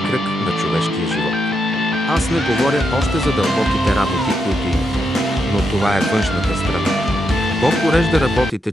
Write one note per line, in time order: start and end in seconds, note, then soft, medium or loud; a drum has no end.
0.01 0.44 G2 medium
0.01 0.24 D3 medium
0.01 0.22 G3 medium
0.01 0.87 D5 medium
0.23 0.45 D3 medium
0.23 0.44 G3 medium
0.45 0.87 A2 medium
0.45 0.69 E3 loud
0.45 0.66 A3 loud
0.67 0.90 E3 medium
0.67 0.90 A3 medium
0.89 1.72 A2 loud
0.89 1.54 E3 loud
0.89 1.51 A3 loud
1.11 1.32 A5 loud
1.33 1.52 G5 medium
1.52 1.75 E3 medium
1.52 1.76 A3 medium
1.52 1.72 A5 loud
1.74 2.15 A2 medium
1.74 1.97 E3 medium
1.74 1.93 A3 medium
1.74 1.93 A5 medium
1.93 2.16 E3 medium
1.93 2.15 A3 medium
1.93 2.15 G5 medium
2.15 2.58 C3 medium
2.15 2.40 G3 loud
2.15 2.37 C4 loud
2.15 kick loud
2.15 crash loud
2.37 2.59 G3 medium
2.37 2.61 C4 medium
2.37 2.83 G5 loud
2.49 snare soft
2.58 3.44 C3 loud
2.58 3.26 G3 loud
2.58 3.23 C4 loud
2.58 snare loud
2.58 clap loud
2.58 open hi-hat medium
2.81 3.01 F5 loud
2.81 kick medium
3.01 3.23 E5 medium
3.01 kick loud
3.01 open hi-hat medium
3.23 3.46 G3 medium
3.23 3.47 C4 medium
3.23 3.45 D5 loud
3.23 kick medium
3.44 3.85 C3 medium
3.44 3.68 G3 medium
3.44 4.29 C5 loud
3.44 snare loud
3.44 clap loud
3.44 open hi-hat medium
3.48 3.64 C4 medium
3.65 3.87 G3 medium
3.65 3.88 C4 medium
3.65 kick medium
3.86 4.28 C3 medium
3.86 4.10 G3 loud
3.86 4.06 C4 loud
3.86 kick loud
3.86 open hi-hat medium
4.08 4.30 G3 soft
4.08 4.31 C4 medium
4.20 snare soft
4.29 5.14 C3 loud
4.29 4.95 G3 loud
4.29 4.91 C4 loud
4.29 snare loud
4.29 clap loud
4.29 open hi-hat medium
4.52 kick medium
4.73 kick loud
4.73 open hi-hat medium
4.93 5.16 G3 medium
4.93 5.17 C4 medium
4.93 kick medium
5.15 5.58 C3 medium
5.15 5.38 G3 medium
5.15 5.35 C4 medium
5.15 snare loud
5.15 clap loud
5.15 open hi-hat medium
5.37 5.59 G3 medium
5.37 5.58 C4 medium
5.37 kick medium
5.58 6.00 G2 loud
5.58 5.81 D3 medium
5.58 5.79 G3 loud
5.58 kick loud
5.58 open hi-hat medium
5.80 6.01 D3 medium
5.80 6.03 G3 medium
5.80 6.30 G5 loud
6.01 6.86 G2 loud
6.01 6.67 D3 loud
6.01 6.64 G3 loud
6.01 snare loud
6.01 clap loud
6.01 open hi-hat medium
6.22 kick loud
6.30 6.44 F5 loud
6.44 6.66 E5 medium
6.44 kick loud
6.44 open hi-hat medium
6.65 6.88 D3 medium
6.65 6.89 G3 medium
6.65 6.85 D5 loud
6.65 kick medium
6.86 7.29 G2 medium
6.86 7.11 D3 medium
6.86 7.29 D5 medium
6.86 snare loud
6.86 clap loud
6.86 open hi-hat medium
6.90 7.07 G3 medium
7.08 7.29 D3 medium
7.08 7.29 G3 medium
7.08 kick medium
7.29 7.71 A2 loud
7.29 7.53 E3 loud
7.29 7.50 A3 loud
7.29 7.51 A5 loud
7.29 kick loud
7.29 open hi-hat medium
7.51 7.72 E3 medium
7.51 7.74 A3 medium
7.51 7.73 A5 loud
7.61 snare soft
7.72 8.50 A2 loud
7.72 8.39 E3 loud
7.72 8.36 A3 loud
7.72 snare loud
7.72 clap loud
7.72 open hi-hat medium
7.76 7.94 G5 loud
7.94 8.15 A5 medium
7.94 kick loud
8.14 8.38 A5 loud
8.14 kick loud
8.14 clap medium
8.14 open hi-hat medium
8.36 8.50 E3 medium
8.36 8.50 A3 medium
8.36 8.50 G5 loud
8.36 kick medium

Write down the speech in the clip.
кръг на човешкия живот. Аз не говоря още за дълбоките работи, които има. Но това е външната страна. Бог урежда работите